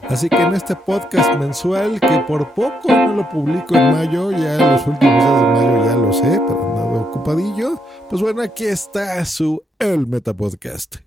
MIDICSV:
0, 0, Header, 1, 2, 480
1, 0, Start_track
1, 0, Key_signature, -5, "minor"
1, 0, Tempo, 857510
1, 895, Time_signature, 4, 2, 24, 8
1, 5217, End_track
2, 0, Start_track
2, 0, Title_t, "Clean electric guitar"
2, 0, Program_c, 0, 27
2, 177, Note_on_c, 0, 61, 74
2, 181, Note_on_c, 0, 65, 92
2, 185, Note_on_c, 0, 70, 99
2, 252, Note_off_c, 0, 61, 0
2, 254, Note_off_c, 0, 65, 0
2, 256, Note_off_c, 0, 70, 0
2, 655, Note_on_c, 0, 61, 89
2, 660, Note_on_c, 0, 65, 82
2, 663, Note_on_c, 0, 70, 96
2, 731, Note_off_c, 0, 61, 0
2, 733, Note_off_c, 0, 65, 0
2, 735, Note_off_c, 0, 70, 0
2, 1133, Note_on_c, 0, 60, 87
2, 1134, Note_on_c, 0, 65, 79
2, 1139, Note_on_c, 0, 69, 97
2, 1209, Note_off_c, 0, 60, 0
2, 1210, Note_off_c, 0, 65, 0
2, 1213, Note_off_c, 0, 69, 0
2, 1616, Note_on_c, 0, 60, 86
2, 1622, Note_on_c, 0, 65, 94
2, 1626, Note_on_c, 0, 69, 91
2, 1691, Note_off_c, 0, 60, 0
2, 1694, Note_off_c, 0, 65, 0
2, 1696, Note_off_c, 0, 69, 0
2, 2094, Note_on_c, 0, 60, 87
2, 2094, Note_on_c, 0, 65, 94
2, 2100, Note_on_c, 0, 69, 98
2, 2170, Note_off_c, 0, 60, 0
2, 2170, Note_off_c, 0, 65, 0
2, 2173, Note_off_c, 0, 69, 0
2, 2570, Note_on_c, 0, 60, 74
2, 2576, Note_on_c, 0, 65, 81
2, 2579, Note_on_c, 0, 69, 86
2, 2648, Note_off_c, 0, 60, 0
2, 2651, Note_off_c, 0, 65, 0
2, 2652, Note_off_c, 0, 69, 0
2, 2806, Note_on_c, 0, 61, 92
2, 2818, Note_on_c, 0, 65, 84
2, 2832, Note_on_c, 0, 70, 98
2, 4874, Note_off_c, 0, 61, 0
2, 4885, Note_off_c, 0, 65, 0
2, 4899, Note_off_c, 0, 70, 0
2, 5217, End_track
0, 0, End_of_file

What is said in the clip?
Así que en este podcast mensual, que por poco y no lo publico en mayo, ya los últimos días de mayo ya lo sé, pero andado ocupadillo, pues bueno, aquí está su El Metapodcast.